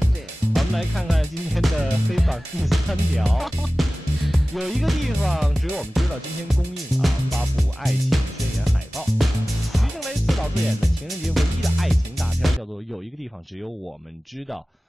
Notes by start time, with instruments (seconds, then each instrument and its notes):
0.02 fingered electric bass A1, kick, closed hi-hat
0.15 closed hi-hat
0.29 open hi-hat
0.42 fingered electric bass A2, closed hi-hat
0.55 kick, snare, closed hi-hat
0.69 fingered electric bass A2, closed hi-hat
0.82 fingered electric bass A1, open hi-hat
0.97 closed hi-hat
1.10 fingered electric bass A1, kick, closed hi-hat
1.24 closed hi-hat
1.37 open hi-hat
1.51 fingered electric bass A1, closed hi-hat
1.64 kick, snare, closed hi-hat
1.78 fingered electric bass G1, closed hi-hat
1.91 fingered electric bass A2, open hi-hat
2.05 closed hi-hat
2.18 fingered electric bass E2, kick, closed hi-hat
2.32 closed hi-hat
2.45 open hi-hat
2.58 fingered electric bass E1, closed hi-hat
2.72 kick, snare, closed hi-hat
2.86 fingered electric bass E1, closed hi-hat
2.99 fingered electric bass E2, open hi-hat
3.13 closed hi-hat
3.26 kick, closed hi-hat
3.40 closed hi-hat
3.52 fingered electric bass E1, open hi-hat
3.67 closed hi-hat
3.79 kick, snare, closed hi-hat
3.94 closed hi-hat
4.07 fingered electric bass D2, open hi-hat
4.20 fingered electric bass D2, closed hi-hat
4.34 fingered electric bass D2, kick, closed hi-hat
4.48 closed hi-hat
4.61 open hi-hat
4.75 fingered electric bass A1, closed hi-hat
4.88 kick, snare, closed hi-hat
5.02 fingered electric bass A1, closed hi-hat
5.15 fingered electric bass D2, open hi-hat
5.30 closed hi-hat
5.42 kick, closed hi-hat
5.56 kick, closed hi-hat
5.69 open hi-hat
5.83 muted fingered electric bass stroke, closed hi-hat
5.95 fingered electric bass C2, kick, snare, closed hi-hat
6.11 closed hi-hat
6.24 open hi-hat
6.37 closed hi-hat
6.50 fingered electric bass C2, kick, closed hi-hat, shaker
6.64 closed hi-hat
6.76 open hi-hat, shaker
6.91 fingered electric bass C3, closed hi-hat, shaker
7.04 kick, snare, closed hi-hat, shaker
7.18 fingered electric bass C3, closed hi-hat
7.31 fingered electric bass C2, open hi-hat, shaker
7.46 closed hi-hat, shaker
7.58 kick, closed hi-hat, shaker
7.73 closed hi-hat
7.85 fingered electric bass C3, open hi-hat, shaker
8.00 closed hi-hat, shaker
8.12 kick, snare, closed hi-hat, shaker
8.27 closed hi-hat
8.39 fingered electric bass A1, open hi-hat, shaker
8.53 fingered electric bass A1, closed hi-hat, shaker
8.66 fingered electric bass A1, kick, closed hi-hat, shaker
8.81 closed hi-hat
8.93 open hi-hat, shaker
9.07 fingered electric bass A2, closed hi-hat, shaker
9.21 kick, snare, closed hi-hat, shaker
9.34 fingered electric bass A2, closed hi-hat
9.47 fingered electric bass A1, open hi-hat, shaker
9.62 closed hi-hat, shaker
9.74 fingered electric bass A1, kick, closed hi-hat, shaker
9.89 closed hi-hat
10.02 open hi-hat, shaker
10.15 fingered electric bass A1, closed hi-hat, shaker
10.29 kick, snare, closed hi-hat, shaker
10.42 fingered electric bass G1, closed hi-hat
10.55 fingered electric bass A2, open hi-hat, shaker
10.70 closed hi-hat, shaker
10.83 fingered electric bass E2, kick, closed hi-hat, shaker
10.97 closed hi-hat
11.10 open hi-hat, shaker
11.23 fingered electric bass E1, closed hi-hat, shaker
11.36 kick, snare, closed hi-hat, shaker
11.50 fingered electric bass E1, closed hi-hat
11.63 fingered electric bass E2, open hi-hat, shaker
11.78 closed hi-hat, shaker
11.90 kick, closed hi-hat, shaker
12.05 closed hi-hat
12.17 fingered electric bass E1, open hi-hat, shaker
12.32 closed hi-hat, shaker
12.44 kick, snare, closed hi-hat, shaker